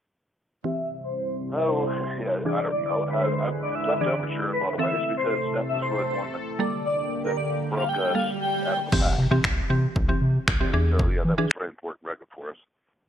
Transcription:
0.64 C3 E3 G3 C4 E4 G4 C5 E5
1.04 C5
1.17 C5
1.55 E5
1.68 C5
1.94 C5
2.45 D3 E3 G#3 D4 E4 G#4 B4 D5
2.72 D5
3.11 B4
3.23 C5
3.62 D5
3.75 E5
4.01 E3 D4 G#4 D5
4.53 B4
4.78 C3 E3 A3 C4 A4 E5
5.17 C5
5.30 C5
5.69 E5
5.82 C5
6.08 C5
6.59 D3 G3 A#3 G4 A4 D5
6.85 D5, swell
7.24 A#4
7.37 D5
7.76 F5
7.89 G5
8.15 G3 A#3 A4 F5
8.40 G5
8.92 C2 E3 C4 G4, kick, crash, impact
9.18 C3
9.31 C3 E3 C4 G4
9.44 C2, finger snap, kick
9.70 C3 E3 C4 G4
9.96 C2, kick
10.09 E3 C4 G4
10.22 C3
10.48 C2, finger snap, kick
10.60 E3 C4 G4
10.73 E2 E3 D4 G#4
10.99 kick
11.25 E3
11.38 E3 D4 G#4

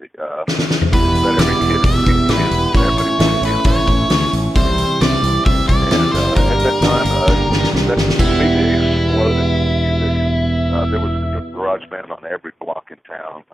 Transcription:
0.48 snare
0.59 snare
0.70 snare
0.82 mid tom
0.92 E1 E2 B2 E3 G3 B3 E4 B4, kick, open hi-hat
1.15 open hi-hat
1.37 E1 E3 G3 B3 E4 D5, snare, open hi-hat
1.60 E1 E3 G3 B3 E4, open hi-hat
1.81 E1 E2 B2 E3 G3 B3 E4, kick, open hi-hat
1.85 E5
2.05 E1 E3 G3 B3 E4, kick, open hi-hat
2.28 A1 E3 G3 B3 E4 B4, snare, open hi-hat
2.51 E1, open hi-hat
2.73 A1 A2 E3 A3 C#4 E4, kick, open hi-hat
2.77 C#5
2.98 C#5, open hi-hat
3.18 A1 E3 A3 C#4 E4, snare, open hi-hat
3.41 A1 A3 C#4 E4, open hi-hat
3.45 B4
3.64 A1 A2 E3 A3 C#4 E4 C#5, kick, open hi-hat
3.86 A1 A3 C#4 E4, kick, open hi-hat
4.09 D2 E3 A3 C#4 E4, snare, open hi-hat
4.33 A1, open hi-hat
4.54 C2 C3 E3 G3 C4 E4 C5, kick, open hi-hat
4.78 open hi-hat
5.01 C2 E3 G3 C4 E4 D5, snare, open hi-hat
5.22 C2 G3 C4 E4, open hi-hat
5.45 C2 C3 E3 G3 C4 E4 E5, kick, open hi-hat
5.68 C2 G3 C4 E4 D5, kick, open hi-hat
5.90 E2 E3 G3 C4 E4, snare, open hi-hat
6.12 F#1 C5, snare, open hi-hat
6.35 G1 G2 D3 G3 A#3 D4 G4 A#4, kick, open hi-hat
6.60 open hi-hat
6.81 G1 G3 A#3 D4 G4, snare, open hi-hat
7.03 G1 G3 A#3 D4 G4, open hi-hat
7.26 G1 G2 D3 G3 A#3 D4 G4, kick, snare
7.49 G1 G3 A#3 D4 G4, snare
7.63 snare
7.71 C2 G3 A#3 D4 G4
7.75 snare
7.96 G1, snare
8.09 snare
8.17 E1 E2 B2 E3 G3 B3 E4, kick, crash

